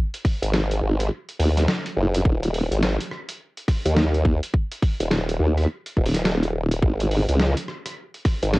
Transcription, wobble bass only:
0.43 G#1
0.82 G#1
1.39 D#2
1.97 F#1
2.25 D#1
2.71 G#1
3.85 D#2
5.00 D#1
5.39 D#2
5.97 D#1
6.82 G#1
7.28 C#2
8.43 G#1

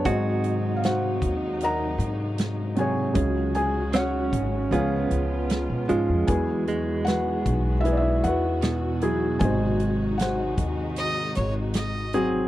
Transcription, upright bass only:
0.05 G#2
1.22 D#2
1.98 G#2
3.16 C#2
4.33 G#1
4.71 C#2
5.11 C#2
5.70 B2
5.90 G#2
6.09 F2
6.29 E2
7.46 B1
8.24 E2
9.41 G#1
10.58 D#2
11.37 G#1

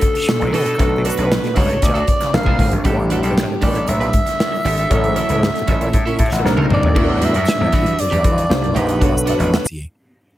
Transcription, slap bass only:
0.41 B1
0.53 B2
0.79 B1
1.18 B1
1.57 C#2
1.82 D2
2.33 A#1
2.46 C2
2.59 G1
2.72 G#1
2.85 A1
3.23 B1
3.62 A1
3.88 B1
4.65 G#1
4.91 A1
5.29 C#2
5.68 A1
5.93 A2
6.19 A2
6.32 A1
6.45 C2
6.57 C2
6.71 A1
6.84 D#2
6.96 E2
7.36 F#2
7.61 E2
7.73 E3
8.12 E2
8.24 E3
8.50 C2
8.76 A#1
9.01 B1
9.39 A1

